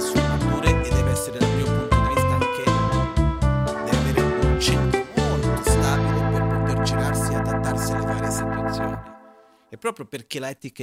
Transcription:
Already playing: A3 D4 F#4
0.15 D2 D4, snare, closed hi-hat
0.40 B1 A3 C4 E4, closed hi-hat
0.65 A1 A3 C4 E4 B4, kick, closed hi-hat
0.91 F#1 D4, kick, snare, closed hi-hat
1.16 closed hi-hat
1.41 A1 C4 A4, snare, closed hi-hat
1.66 A1 D4, closed hi-hat
1.91 A1 A3 C4 E4 C5, kick, closed hi-hat
2.16 F#1 C4 C5, closed hi-hat
2.41 B4, closed hi-hat
2.66 A1 A3 C4 E4 C5, snare, closed hi-hat
2.92 C2 E4, snare, closed hi-hat
3.17 D2 E4, kick, closed hi-hat
3.42 C2 D4, kick, closed hi-hat
3.66 A3 D4 F#4, closed hi-hat
3.92 D2 C4, snare, closed hi-hat
4.17 D2 A3 D4 F#4 A4, snare, closed hi-hat
4.42 D2 C4, kick, closed hi-hat
4.66 C2 A3 C4 D4 F#4, snare, closed hi-hat
4.93 G4, closed hi-hat
5.17 D2 D4 A4, snare, closed hi-hat
5.42 B1 A3 D4 E4 F#4, closed hi-hat
5.67 A1 A3 C4 E4 A4, kick, crash
5.72 C4
5.76 E4 A4

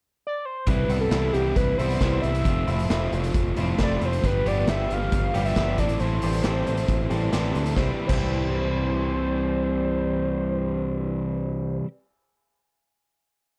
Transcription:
0.27 D5
0.45 C5
0.67 C2 C3 E3 G3 C4 E4 B4, kick, closed hi-hat
0.88 C2 E3 G3 B3 E4, closed hi-hat
1.01 A4
1.11 C2 E3 G3 B3 C4 E4, snare, closed hi-hat
1.33 C2 G4, closed hi-hat
1.56 C2 B4, kick, closed hi-hat
1.77 C2 E3 G3 B3 C4 E4 C5, closed hi-hat
1.90 closed hi-hat
2.00 C2 C3 E3 G3 B3 C4 E4, kick, snare, closed hi-hat
2.22 C2 C4 E4 E5, closed hi-hat
2.26 G3
2.34 closed hi-hat
2.44 F1 F2 C3 F3 A3 C4 F4, kick, closed hi-hat
2.67 F1 F3 A3 C4 E4, closed hi-hat
2.79 closed hi-hat
2.89 F1 F3 A3 C4 E4 F4, snare, closed hi-hat
3.12 F1, closed hi-hat
3.24 closed hi-hat
3.34 F1, kick, closed hi-hat
3.56 F1 F3 A3 C4 E4 F4, closed hi-hat
3.79 F1 F2 C3 F3 A3 C4 E4 F4, kick, snare, closed hi-hat
3.83 D5
3.90 snare
4.01 F1 F3 A3 C4 F4, closed hi-hat
4.06 C5
4.13 closed hi-hat
4.23 G1 G2 D3 F3 G3 B3 G4 B4, kick, closed hi-hat
4.45 G1 F3 G3 B3 G4 D5, closed hi-hat
4.68 G1 F3 G3 B3 G4 E5, snare, closed hi-hat
4.90 G1 F5, closed hi-hat
5.12 G1, kick, closed hi-hat
5.34 G1 F3 G3 B3 G4, closed hi-hat
5.45 E5, closed hi-hat
5.56 G1 G2 D3 F3 G3 B3 G4, kick, snare, closed hi-hat
5.78 A1 E3 C4 E4 A4 D5, kick, closed hi-hat
5.82 A2
5.89 closed hi-hat
6.00 A1 A2 E3 C4 C5, closed hi-hat
6.04 E4 A4
6.22 A1 E3 G3 C4 G4, closed hi-hat
6.33 closed hi-hat
6.44 A1 E3 G3 C4 E4 G4 A4, snare, closed hi-hat
6.67 A1, closed hi-hat
6.77 closed hi-hat
6.88 A1, kick, closed hi-hat
7.10 A1 E3 G3 E4 G4 A4, closed hi-hat
7.14 C4
7.32 A1 A2 E3 G3 C4 E4 G4 A4, snare, closed hi-hat
7.44 snare
7.53 D2 C4 E4 A4, closed hi-hat
7.66 closed hi-hat
7.76 C2 C3 E3 G3 C4 E4 G4 C5, kick, snare
8.07 C2 C3 E3 C5, kick, crash
8.12 G3 C4 E4 G4

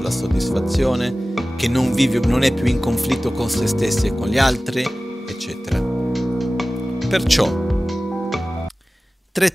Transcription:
Already playing: F#3 B3 D#4 A#4 B4
0.06 B1, tambourine
0.31 F#3 B3 D#4 A#4, kick
0.50 E2 G3 E4 F#4 A#4
0.61 B4
0.75 kick
0.94 tambourine
1.38 E2, cross-stick
1.80 B1 G3 D4 E4, tambourine
1.84 B4
2.23 D#2 F#3 C#4 D#4 A#4, kick, closed hi-hat
2.67 kick, closed hi-hat, tambourine
2.92 closed hi-hat
3.12 cross-stick, closed hi-hat
3.53 G#1 G#3 B3, closed hi-hat, tambourine
3.57 F#4 A#4
3.97 D#2, kick, closed hi-hat
4.41 kick, closed hi-hat, tambourine
4.85 cross-stick, closed hi-hat
5.27 closed hi-hat, tambourine
5.71 B1 F#3 B3 D#4 A#4, kick, closed hi-hat
6.15 closed hi-hat, tambourine
6.41 closed hi-hat
6.60 cross-stick, closed hi-hat
7.01 B1, closed hi-hat, tambourine
7.26 F#3 B3 D#4 B4, kick
7.44 E2 G3 E4 F#4 B4, closed hi-hat
7.70 kick
7.89 B5, closed hi-hat, tambourine
8.12 G5
8.32 E2 F#5, cross-stick, closed hi-hat
8.57 E5

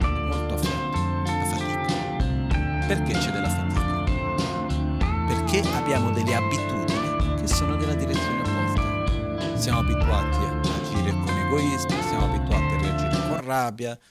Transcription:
Already playing: F4
0.00 D2 C3 D3 F3 A3 D4 A4 D5, kick, closed hi-hat
0.31 F4, closed hi-hat
0.63 C4 C5, snare, closed hi-hat, tambourine
0.94 F2 A4, closed hi-hat
1.26 F4 A4, closed hi-hat
1.57 C4 G4, closed hi-hat
1.89 F4, snare, closed hi-hat, tambourine
2.20 C2 C4, kick, closed hi-hat
2.50 D2 D3 A4, kick, closed hi-hat
2.55 G5
2.82 F4, closed hi-hat
3.13 C4 F5, snare, closed hi-hat, tambourine
3.44 F2 A4, closed hi-hat
3.75 F4 D5, kick, closed hi-hat
4.07 C4 C5, kick, closed hi-hat
4.38 F4, snare, closed hi-hat, tambourine
4.69 D2 C4, closed hi-hat
5.01 E2 D3 E3 E4 A4, kick, closed hi-hat
5.32 E4, closed hi-hat
5.52 G4
5.63 D4 A4, snare, closed hi-hat, tambourine
5.95 G2 A4, closed hi-hat
6.27 E4 C5, closed hi-hat
6.57 D4, closed hi-hat
6.88 E4 D5, snare, closed hi-hat, tambourine
7.20 D2 D4, kick, closed hi-hat
7.50 E2 E3 A4 D5, kick, closed hi-hat
7.82 E4, closed hi-hat
8.13 D4 C5, snare, closed hi-hat, tambourine
8.44 G2 A4 C5, closed hi-hat
8.75 E4 D5, kick, closed hi-hat
9.06 D4, kick, closed hi-hat
9.38 E4, snare
9.55 high tom
9.69 C2 D4 D5, mid tom
9.86 floor tom
10.00 D2 C3 D3 F3 D4 A4 E6, kick, crash
10.05 C5
10.32 F4, closed hi-hat
10.64 C4, snare, closed hi-hat, tambourine
10.95 F2 G4, closed hi-hat
11.11 A4
11.27 F4 C5, closed hi-hat
11.58 C4, closed hi-hat
11.89 F4 A4, snare, closed hi-hat, tambourine
12.20 C2 C4, kick, closed hi-hat
12.51 D2 D3 A4 C5, kick, closed hi-hat
12.82 F4 E5, closed hi-hat
13.13 C4 D6, snare, closed hi-hat, tambourine

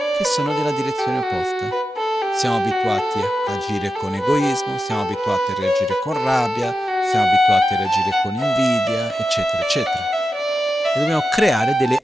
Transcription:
0.01 D5
0.25 B4
0.50 A4
0.98 G4
1.22 F#4
1.72 B4
1.97 A4
2.22 G4
2.71 F#4
2.98 A4
3.23 B4
3.47 G4
3.96 A4
4.19 B4
4.42 G4
4.91 A4
5.16 B4
5.64 C#5
5.90 B4
6.13 A4
6.63 G4
6.88 F#4
7.13 F#5
7.62 G5
7.87 A5
8.12 F#5
8.39 E5
8.87 D5
9.12 E5
9.62 D5
9.86 F#5
10.12 E5
10.35 D5
10.85 E5
11.09 F#5
11.60 G5
11.87 A5

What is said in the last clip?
che sono della direzione opposta. Siamo abituati a agire con egoismo, siamo abituati a reagire con rabbia, siamo abituati a reagire con invidia, eccetera, eccetera. E dobbiamo creare delle